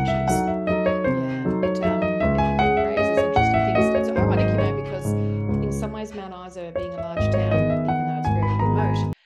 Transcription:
Already playing: C2
0.08 E5
0.28 F#3 D#4 A4 F#5
0.47 E5
0.67 F#3 D#4 A4 D#5
0.86 C#5
1.04 C3 C5
1.45 F#3 D#4 A4
1.63 C#5
1.83 F#3 D#4 A4 E5
2.02 D#5
2.20 C#2 E5
2.38 G#5
2.59 G#3 C#4 G#4 F#5
2.77 E5
2.97 G#3 C#4 G#4 D#5
3.17 C#5
3.36 A1 F#5
3.54 E5
3.75 A3 C#4 F#4 D#5
3.95 C#5
4.16 G#1 F#3 D#4 G#4 C5
4.37 D#5
4.58 C#3 C#4 G#4 C#5
5.05 G#2
5.49 C#2
6.76 C#5
6.98 E5
7.17 G#1 D#5
7.34 C#5
7.51 D#3 B3 G#4 D#5
7.70 E5
7.88 F#5
8.25 G#1 G#5
8.42 B5
8.59 D#3 B3 G#4 A#5
8.78 G#5

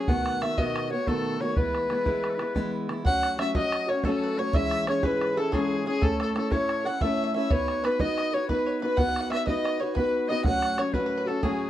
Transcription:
0.07 B2 D#3 A3 B3 F#4 F#5, bodhran
0.26 F#5, bodhran
0.41 D#3 A3 B3 F#4 E5, bodhran
0.58 B2 D#3 A3 B3 F#4 D#5, bodhran
0.76 bodhran
0.90 A3 B3 F#4 C#5
1.06 B2 D#3 A3 B3 F#4 A4, bodhran
1.40 D#3 A3 B3 F#4 C#5
1.56 E3 G#3 B3 E4 B4, bodhran
1.75 bodhran
1.89 E3 G#3 B3 E4 C#5, bodhran
1.94 B4
2.05 E3 G#3 B3 E4, bodhran
2.24 bodhran
2.30 A4
2.35 E4 B4
2.39 G#3 B3, bodhran
2.55 E3 G#3 B3 E4, bodhran
2.89 E3 G#3 B3 E4, bodhran
3.05 F#3 A3 C#4 F#4 F#5, bodhran
3.23 bodhran
3.38 F#3 A3 C#4 F#4 E5, bodhran
3.55 F#3 A3 C#4 F#4 D#5, bodhran
3.72 bodhran
3.88 A3 C#4 F#4 C#5
4.04 F#3 A3 C#4 F#4 A4, bodhran
4.24 B4
4.37 F#3 A3 C#4 F#4 C#5
4.53 G#2 E3 G#3 C#4 E4 G#4 E5, bodhran
4.71 bodhran
4.87 G#3 C#4 E4 G#4 C#5, bodhran
5.03 G#2 E3 G#3 C#4 E4 G#4 B4, bodhran
5.21 B4, bodhran
5.36 G#3 C#4 E4 G#4 A4
5.52 G#2 E3 G#3 C#4 E4 G#4, bodhran
5.85 G#3 C#4 E4 G#4
6.01 A2 A3 C#4 E4 A4, bodhran
6.20 A4, bodhran
6.35 A3 C#4 E4 A4, bodhran
6.52 A2 A3 C#4 E4 A4 C#5, bodhran
6.69 bodhran
6.85 C#4 E4 A4 F#5
7.01 A2 A3 C#4 E4 A4 E5, bodhran
7.14 E5
7.24 E5
7.34 A3 C#4 E4 A4 E5
7.50 B3 D#4 F#4 B4 C#5, bodhran
7.68 bodhran
7.84 B3 D#4 F#4 B4, bodhran
7.99 B3 D#4 F#4 B4 D#5, bodhran
8.18 D#5, bodhran
8.33 D#4 F#4 B4 C#5
8.49 B3 D#4 F#4 B4, bodhran
8.66 C#5
8.82 B3 D#4 F#4 B4
8.97 B3 D#4 F#4 B4 F#5, bodhran
9.09 F#5
9.16 bodhran
9.21 F#5
9.30 B3 D#4 F#4 B4 E5, bodhran
9.46 B3 D#4 F#4 B4 D#5, bodhran
9.64 D#5, bodhran
9.80 F#4 B4 C#5
9.84 D#4
9.95 B3 D#4 F#4 B4, bodhran
10.29 B3 D#4 F#4 B4 D#5
10.44 A2 F#3 A3 C#4 F#4 F#5, bodhran
10.62 bodhran
10.78 F#3 A3 C#4 F#4 C#5, bodhran
10.93 A2 F#3 A3 C#4 F#4 B4, bodhran
11.06 B4
11.17 B4
11.26 A3 C#4 F#4 A4
11.42 A2 F#3 A3 C#4 F#4 G#4, bodhran

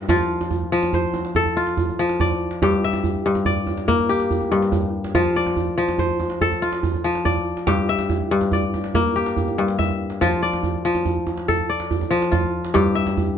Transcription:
Already playing: G2 A#3 G4 E5
0.09 F3 F4, djembe slap, djembe tone, djembe bass
0.41 djembe slap, djembe tone
0.51 djembe bass
0.72 F3, djembe slap
0.83 djembe slap, djembe tone
0.93 C5, djembe bass
1.14 djembe tone
1.25 djembe slap
1.35 A4, djembe bass
1.46 djembe tone
1.57 F4
1.67 djembe slap
1.77 djembe bass
1.89 djembe tone
1.99 F3
2.09 djembe slap
2.20 D5, djembe tone, djembe bass
2.51 djembe slap
2.62 G2 G4, djembe slap, djembe tone, djembe bass
2.84 E5
2.93 djembe slap, djembe tone
3.04 djembe bass
3.25 G2, djembe slap
3.35 djembe slap, djembe tone
3.45 D5, djembe bass
3.67 djembe tone
3.77 djembe slap
3.88 A#3, djembe bass
3.98 djembe tone
4.09 G4
4.20 djembe slap
4.31 djembe bass
4.41 djembe tone
4.52 G2
4.62 djembe slap
4.72 djembe tone, djembe bass
5.04 djembe slap
5.15 F3 F4, djembe slap, djembe tone, djembe bass
5.36 D5
5.46 djembe slap, djembe tone
5.56 djembe bass
5.78 F3, djembe slap
5.88 djembe slap, djembe tone
5.98 C5, djembe bass
6.20 djembe tone
6.30 djembe slap
6.41 A4, djembe bass
6.51 djembe tone
6.62 F4
6.72 djembe slap
6.83 djembe bass
6.94 djembe tone
7.04 F3
7.15 djembe slap
7.25 D5, djembe tone, djembe bass
7.57 djembe slap
7.67 G2 G4, djembe slap, djembe tone, djembe bass
7.89 E5
7.99 djembe slap, djembe tone
8.10 djembe bass
8.20 djembe slap
8.31 G2
8.41 djembe slap, djembe tone
8.52 D5, djembe bass
8.63 djembe slap
8.74 djembe tone
8.84 djembe slap
8.94 A#3, djembe bass
9.05 djembe tone
9.16 G4
9.26 djembe slap
9.37 djembe bass
9.48 djembe tone
9.58 G2
9.68 djembe slap
9.79 E5, djembe tone, djembe bass
9.89 djembe slap
10.00 djembe slap
10.10 djembe slap
10.21 F3 F4, djembe slap, djembe tone, djembe bass
10.42 D5
10.53 djembe slap, djembe tone
10.63 djembe bass
10.85 F3, djembe slap
10.95 djembe slap, djembe tone
11.06 djembe bass
11.27 djembe tone
11.38 djembe slap
11.48 A4, djembe bass
11.69 D5
11.80 djembe slap
11.91 djembe bass
12.01 djembe tone
12.11 F3
12.22 djembe slap
12.32 F4, djembe tone, djembe bass
12.65 djembe slap
12.74 G2 G4, djembe slap, djembe tone, djembe bass
12.95 E5
13.07 djembe slap, djembe tone
13.17 djembe bass

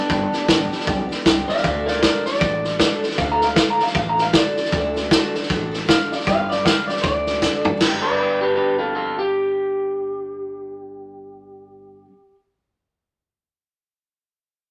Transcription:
Already playing: D4
0.08 G1 G2 D3 G3 B3 D4 G4, kick, snare
0.32 G3 B3 D4 G4, muted upright bass stroke, snare
0.48 A1 G2 D3 G3 B3 D4 G4, kick, snare, hi-hat pedal
0.70 G3 B3 D4 G4, muted upright bass stroke, snare
0.80 snare
0.85 B1 G3 B3 D4 G4, kick, snare
1.09 G3 B3 D4 G4, muted upright bass stroke, snare
1.25 C2 G2 D3 G3 B3 D4 G4, kick, snare, hi-hat pedal
1.48 G3 B3 D4 G4 D5 F5, muted upright bass stroke, snare
1.57 snare
1.64 D2 D3 A3 D4 F#4 A4 D5 F5, kick, snare
1.86 F#4 A4 A#4 D5, snare
1.90 D4
2.02 D3 A3 D4 F#4 A#4 D5, kick, snare, hi-hat pedal
2.06 A4
2.25 F#4 A4 D5, muted upright bass stroke, snare
2.29 D4
2.34 snare
2.41 A1 A3 D4 F#4, kick, snare
2.45 A4
2.64 D4 F#4 A4, snare
2.79 D3 A3 D4 F#4 A4, kick, snare, hi-hat pedal
3.03 D4 F#4 A4, muted upright bass stroke, snare
3.11 snare
3.18 D2 D3 A3 D4 F#4 A4 F5, kick, snare
3.32 A#5
3.41 F#4 A4 F5, snare
3.45 D4
3.56 D3 A3 D4 F#4 A4 F5, kick, snare, hi-hat pedal
3.70 A#5
3.79 D4 F#4 A4, muted upright bass stroke, snare
3.83 F5, snare
3.94 A1 A3 D4 F#4 A4 F5, kick, snare
4.09 A#5
4.17 D4 F#4 A4, snare
4.22 F5
4.33 D3 A3 D4 F#4 A4 D5, kick, snare, hi-hat pedal
4.55 D4 F#4 A4, muted upright bass stroke, snare
4.65 snare
4.71 D2 D3 A3 D4 F#4 A4, kick, snare
4.94 D4 F#4 A4, snare
5.10 D3 A3 D4 F#4 A4, kick, snare, hi-hat pedal
5.33 D4 F#4 A4, muted upright bass stroke, snare
5.43 snare
5.49 A1 A3 D4 F#4 A4, kick, snare
5.71 D4 F#4 A4, snare
5.87 D3 A3 D4 F#4 A4 F5, kick, snare, hi-hat pedal
6.11 D4 F#4 A4 D5, muted upright bass stroke, snare
6.20 snare
6.26 G1 G2 D3 G3 D4 G4 B4 F5, kick, snare
6.49 G3 D4 G4 B4 D5, snare
6.65 G2 D3 G3 D4 G4 B4 F5, kick, snare, hi-hat pedal
6.88 D4 G4 B4 D5, muted upright bass stroke, snare
6.92 G3
6.96 snare
7.03 D2 A3 D4 F#4 D5, kick, snare
7.07 A4
7.26 F#4 A4, snare
7.30 D4
7.42 D3 A3 D4 F#4 A4, kick, snare, hi-hat pedal
7.64 D4 F#4 A4, muted upright bass stroke, floor tom
7.77 G2 D3, snare, crash
7.82 G1 G3 B3
7.87 D4 G4
8.02 B4 D5
8.18 B4 D5
8.41 G4 B4
8.56 G4 B4
8.79 F4 A4
8.95 F4 A4
9.19 G4

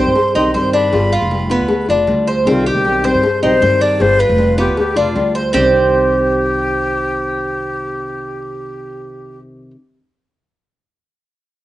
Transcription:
Already playing: C4 G4 C5 C6
0.00 D#3 G3
0.06 G2
0.15 muted nylon-string guitar stroke, cowbell
0.35 B1 D#3 G3 C4 D#4 G4 C6
0.54 G2 D#3 G3 C4 G4 C5 C6, cowbell
0.73 D4 B5, cowbell
0.92 G1 G3 B3 F4, cowbell
1.12 F4
1.22 F1
1.31 G3 B3 F4, cowbell
1.50 B3 F4, cowbell
1.60 D2
1.68 muted nylon-string guitar stroke, cowbell
1.88 F1 B3 D4 F4
2.07 D2 G3 B3 F4, cowbell
2.27 C5, cowbell
2.45 C2 C3 D#3 G3 C4 F4 G4, cowbell
2.66 G4
2.75 B1
2.85 D#3 G3 C4 G4, cowbell
3.03 D#3 G3 C4 G4 C5, cowbell
3.14 G2
3.23 muted nylon-string guitar stroke, cowbell
3.43 B1 D#3 G3 C4 D#4 G4 C5
3.61 G2 D#3 G3 C4 G4 C5, cowbell
3.81 D4 D5, cowbell
4.00 G1 G3 B3 F4 C5, cowbell
4.19 F4 B4
4.29 F1
4.38 G3 B3 F4, cowbell
4.58 B3 F4 G4, cowbell
4.68 D2
4.77 G4, muted nylon-string guitar stroke, cowbell
4.96 F1 B3 D4 F4
5.15 D2 G3 B3 F4, cowbell
5.35 C5, cowbell
5.53 C2 C3 D#3 G3 C4 G4 C5, low bongo
5.57 G4

